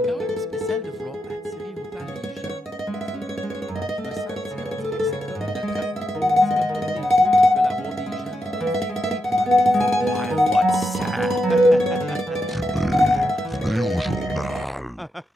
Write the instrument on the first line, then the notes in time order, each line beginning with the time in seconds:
nylon-string guitar
0.04 B4
0.08 E3
0.20 A4
0.29 A4
0.36 A4
0.53 A4
0.61 A4
0.69 A4
0.84 G#4
0.93 G#4
1.00 G#4
1.14 G#4
1.24 G#4
1.30 G#4
1.45 G#4
1.52 G#4
1.60 G#4
1.76 G#4
1.84 G#4
1.92 G#4
2.00 C#3
2.08 C#5
2.16 C#5
2.23 C#5
2.29 C#4
2.36 C#5
2.44 C#5
2.49 C#5
2.66 D#5
2.72 D#5
2.79 D#5
2.87 G#3
2.94 E5
3.01 E5
3.08 E5
3.14 C#4
3.22 C#5
3.29 C#5
3.37 C#5
3.43 G#3
3.50 C#5
3.55 C#5
3.62 C#5
3.68 F#2
3.75 D#5
3.82 D#5
3.89 D#5
3.98 A3
4.04 D#5
4.11 D#5
4.16 D#5
4.29 C#5
4.36 C#5
4.45 C#5
4.51 C#3
4.58 C#5
4.65 C#5
4.71 C#5
4.78 A3
4.84 A4
4.92 A4
4.99 A4
5.06 C#3
5.13 C#5
5.21 C#5
5.28 C#5
5.35 G#2
5.41 D#5
5.48 D#5
5.55 D#5
5.63 G#3
5.68 D#5
5.75 D#5
5.82 D#5
5.96 E5
6.01 E5
6.09 E5
6.15 D#3
6.22 F#5
6.29 F#5
6.36 F#5
6.42 G#3
6.51 D#5
6.56 D#5
6.61 D#5
6.69 D#3
6.75 D#5
6.82 D#5
6.88 D#5
6.96 C#3
7.03 F#5
7.10 F#5
7.18 F#5
7.25 G#3
7.33 F#5
7.38 F#5
7.43 F#5
7.56 E5
7.64 E5
7.70 E5
7.78 C#4
7.84 E5
7.91 E5
7.97 E5
8.06 G#3
8.12 E5
8.26 E5
8.33 C#4
8.42 E5
8.46 E5
8.53 E5
8.61 E3
8.67 E5
8.74 E5
8.82 E5
8.89 G#3
8.96 E5
9.04 E5
9.11 E5
9.24 F#5
9.32 F#5
9.38 F#5
9.46 B3
9.51 F#5
9.58 F#5
9.66 F#5
9.74 G#3
9.80 G#5
9.88 G#5
9.92 G#5
10.00 B3
10.07 G#5
10.15 G#5
10.24 G#5
10.30 D#3
10.38 F#5
10.46 F#5
10.52 F#5
10.62 F#3
10.69 B5
10.74 B5
10.82 B5
10.95 B5
11.01 B5
11.07 B5
11.17 B3
11.22 B5
11.30 B5
11.37 B5
11.43 F#3
11.50 B4
11.58 B4
11.65 B4
11.72 B3
11.80 C#5
11.86 C#5
11.95 C#5
12.00 D3
12.08 D5
12.15 D5
12.27 E3
12.35 D5
12.42 D5
12.49 D5
12.62 E5
12.69 E5
12.77 E5
12.83 G#3
12.92 F#5
12.99 F#5
13.06 F#5
13.14 C#3
13.23 E5
13.29 E5
13.38 E5
13.45 E3
13.53 C#5
13.61 C#5
13.66 C#5
13.75 B2
13.83 D#5
13.90 D#5
13.97 D#5
14.05 F#3
14.12 D#5
14.21 D#5
14.30 D#5
14.43 D#5
14.49 D#5
14.56 D#5